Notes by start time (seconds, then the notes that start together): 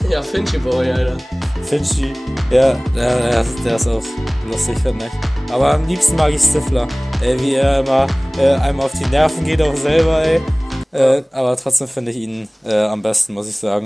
0.00 F2 C4 E4 G4 A4 E5 A5, kick, closed hi-hat
0.13 closed hi-hat
0.24 open hi-hat
0.36 F2 C4 E4 G4 A4, closed hi-hat
0.47 kick, clap, closed hi-hat
0.60 closed hi-hat
0.71 F2 C4 E4 G4 A4, open hi-hat
0.84 closed hi-hat
0.95 kick, closed hi-hat
1.07 F2 C4 E4 G4 A4, closed hi-hat
1.19 open hi-hat
1.31 F2, closed hi-hat
1.43 kick, clap, closed hi-hat
1.55 F2 C4 E4 G4 A4, cross-stick, closed hi-hat
1.67 open hi-hat
1.79 F2, closed hi-hat
1.90 D2 C4 E4 G4 A4 C6, kick, closed hi-hat
2.03 cross-stick, closed hi-hat
2.15 open hi-hat
2.26 D2 C4 E4 G4 A4, closed hi-hat
2.38 kick, clap, closed hi-hat
2.51 closed hi-hat
2.61 D2 C4 E4 G4 A4, open hi-hat
2.75 closed hi-hat
2.86 A1, kick, closed hi-hat
2.98 C4 E4 G4 A4, closed hi-hat
3.09 D2, clap, open hi-hat
3.22 closed hi-hat
3.33 kick, snare, clap, closed hi-hat
3.45 C4 E4 G4 A4, snare, closed hi-hat
3.57 A1, open hi-hat
3.70 snare, closed hi-hat
3.80 G1 B3 F#4 A4 F#5 B5, kick, closed hi-hat
3.93 closed hi-hat
4.05 open hi-hat, ride
4.17 G1 B3 D4 F#4 A4, closed hi-hat
4.28 kick, clap, closed hi-hat
4.41 closed hi-hat
4.52 G1 B3 D4 F#4 A4, open hi-hat, ride
4.65 closed hi-hat
4.76 kick, closed hi-hat
4.88 G1 B3 D4 F#4 A4, closed hi-hat
5.00 open hi-hat, ride
5.12 G1, closed hi-hat
5.23 kick, clap, closed hi-hat
5.36 G1 B3 D4 E4 A4, cross-stick, closed hi-hat
5.48 D5 E5 B5, open hi-hat, ride
5.60 C2, closed hi-hat
5.71 C2 B3 D4 A4, kick, closed hi-hat
5.84 closed hi-hat
5.96 open hi-hat, ride
6.07 C2 B3 D4 E4 A4, closed hi-hat
6.19 kick, clap, closed hi-hat
6.32 closed hi-hat
6.42 C2 B3 D4 E4 A4, open hi-hat, ride
6.56 closed hi-hat
6.67 C3, kick, closed hi-hat
6.78 B3 D4 E4 A4, closed hi-hat
6.90 C2, clap, open hi-hat, ride
7.03 closed hi-hat
7.14 kick, clap, closed hi-hat
7.26 B3 D4 E4 A4, cross-stick, closed hi-hat
7.38 C3, open hi-hat, ride
7.51 closed hi-hat
7.62 F2 C4 E4 G4 A4 A5, kick, closed hi-hat
7.75 closed hi-hat
7.86 open hi-hat, ride
7.98 F2 C4 E4 G4 A4, closed hi-hat
8.09 kick, clap, closed hi-hat
8.22 closed hi-hat
8.33 F2 C4 E4 G4 A4, open hi-hat, ride
8.46 closed hi-hat
8.57 kick, closed hi-hat
8.69 F2 C4 E4 G4 A4, closed hi-hat
8.81 open hi-hat, ride
8.93 F2, closed hi-hat
9.04 kick, clap, closed hi-hat
9.17 F2 C4 E4 G4 A4, cross-stick, closed hi-hat
9.29 open hi-hat, ride
9.41 F2, closed hi-hat
9.52 D2 C4 E4 G4 C6, kick, closed hi-hat
9.65 cross-stick, closed hi-hat
9.76 open hi-hat, ride
9.88 D2 C4 E4 G4 A4, closed hi-hat
10.00 kick, clap, closed hi-hat
10.13 closed hi-hat
10.24 D2 C4 E4 G4 A4, open hi-hat, ride
10.37 closed hi-hat
10.48 kick, closed hi-hat
10.60 C4 E4 G4 A4, closed hi-hat
10.71 A1 C4 E4 G4 C5, clap, open hi-hat, ride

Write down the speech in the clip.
ja, Finchy Boy, Alter. Finchy. Ja, der, der, der ist auch lustig, finde ich. Aber am liebsten mag ich Stifler. Ey, wie er immer äh, einem auf die Nerven geht, auch selber, ey. Äh, aber trotzdem finde ich ihn äh, am besten, muss ich sagen.